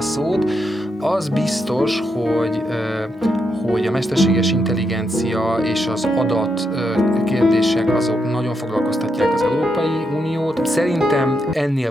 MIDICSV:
0, 0, Header, 1, 2, 480
1, 0, Start_track
1, 0, Key_signature, 5, "minor"
1, 0, Tempo, 974026
1, 171, Time_signature, 4, 2, 24, 8
1, 1126, Tempo, 947867
1, 2566, Tempo, 914634
1, 4006, Tempo, 899550
1, 5959, End_track
2, 0, Start_track
2, 0, Title_t, "Grand piano"
2, 0, Program_c, 0, 0
2, 0, Control_c, 0, 64, 127
2, 0, Note_on_c, 0, 39, 59
2, 0, Note_on_c, 0, 46, 45
2, 0, Note_on_c, 0, 51, 46
2, 0, Note_on_c, 0, 58, 44
2, 0, Note_on_c, 0, 68, 74
2, 0, Note_on_c, 0, 73, 56
2, 151, Note_off_c, 0, 39, 0
2, 153, Note_off_c, 0, 46, 0
2, 155, Note_off_c, 0, 51, 0
2, 160, Note_on_c, 0, 66, 70
2, 166, Note_off_c, 0, 58, 0
2, 174, Note_off_c, 0, 68, 0
2, 175, Note_on_c, 0, 44, 50
2, 178, Note_off_c, 0, 73, 0
2, 178, Control_c, 0, 64, 0
2, 275, Control_c, 0, 64, 127
2, 627, Note_off_c, 0, 66, 0
2, 648, Note_on_c, 0, 56, 41
2, 650, Note_on_c, 0, 58, 35
2, 654, Note_on_c, 0, 75, 43
2, 880, Note_on_c, 0, 64, 64
2, 1110, Note_off_c, 0, 56, 0
2, 1110, Note_on_c, 0, 63, 71
2, 1111, Note_off_c, 0, 58, 0
2, 1113, Note_off_c, 0, 75, 0
2, 1129, Note_off_c, 0, 64, 0
2, 1596, Note_on_c, 0, 58, 74
2, 1604, Note_off_c, 0, 58, 0
2, 1604, Note_off_c, 0, 63, 0
2, 1606, Note_on_c, 0, 56, 39
2, 1611, Note_on_c, 0, 58, 38
2, 1612, Note_on_c, 0, 63, 44
2, 1833, Note_on_c, 0, 66, 83
2, 2073, Note_off_c, 0, 44, 0
2, 2074, Note_on_c, 0, 64, 78
2, 2075, Note_off_c, 0, 56, 0
2, 2077, Note_off_c, 0, 58, 0
2, 2077, Note_off_c, 0, 63, 0
2, 2089, Note_off_c, 0, 66, 0
2, 2089, Note_on_c, 0, 42, 61
2, 2097, Control_c, 0, 64, 0
2, 2170, Control_c, 0, 64, 127
2, 2537, Note_off_c, 0, 64, 0
2, 2564, Note_on_c, 0, 54, 45
2, 2568, Note_on_c, 0, 58, 38
2, 2571, Note_on_c, 0, 52, 50
2, 2800, Note_on_c, 0, 63, 75
2, 3032, Note_off_c, 0, 54, 0
2, 3033, Note_off_c, 0, 58, 0
2, 3035, Note_off_c, 0, 52, 0
2, 3042, Note_on_c, 0, 61, 80
2, 3050, Note_off_c, 0, 63, 0
2, 3522, Note_on_c, 0, 56, 76
2, 3526, Note_on_c, 0, 58, 40
2, 3527, Note_on_c, 0, 64, 51
2, 3528, Note_on_c, 0, 54, 44
2, 3541, Note_off_c, 0, 61, 0
2, 3755, Note_off_c, 0, 64, 0
2, 3763, Note_on_c, 0, 64, 98
2, 3774, Note_off_c, 0, 56, 0
2, 3983, Note_off_c, 0, 42, 0
2, 3990, Note_off_c, 0, 58, 0
2, 3991, Note_off_c, 0, 54, 0
2, 4005, Note_on_c, 0, 47, 68
2, 4005, Note_on_c, 0, 63, 84
2, 4009, Note_off_c, 0, 64, 0
2, 4013, Control_c, 0, 64, 0
2, 4120, Control_c, 0, 64, 127
2, 4462, Note_off_c, 0, 63, 0
2, 4475, Note_on_c, 0, 59, 50
2, 4478, Note_on_c, 0, 61, 46
2, 4480, Note_on_c, 0, 63, 61
2, 4715, Note_on_c, 0, 70, 95
2, 4824, Note_on_c, 0, 71, 90
2, 4843, Note_off_c, 0, 70, 0
2, 4942, Note_on_c, 0, 68, 80
2, 4945, Note_off_c, 0, 59, 0
2, 4945, Note_off_c, 0, 71, 0
2, 4946, Note_off_c, 0, 61, 0
2, 4947, Note_off_c, 0, 63, 0
2, 5410, Note_off_c, 0, 68, 0
2, 5441, Note_on_c, 0, 59, 49
2, 5442, Note_on_c, 0, 61, 42
2, 5448, Note_on_c, 0, 63, 52
2, 5678, Note_on_c, 0, 68, 106
2, 5904, Note_off_c, 0, 47, 0
2, 5911, Note_off_c, 0, 59, 0
2, 5911, Note_off_c, 0, 61, 0
2, 5914, Note_off_c, 0, 63, 0
2, 5927, Note_on_c, 0, 40, 60
2, 5933, Control_c, 0, 64, 0
2, 5959, Note_off_c, 0, 40, 0
2, 5959, Note_off_c, 0, 68, 0
2, 5959, End_track
0, 0, End_of_file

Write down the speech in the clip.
szót, az biztos, hogy hogy a mesterséges intelligencia és az adat kérdések azok nagyon foglalkoztatják az Európai Uniót. Szerintem ennél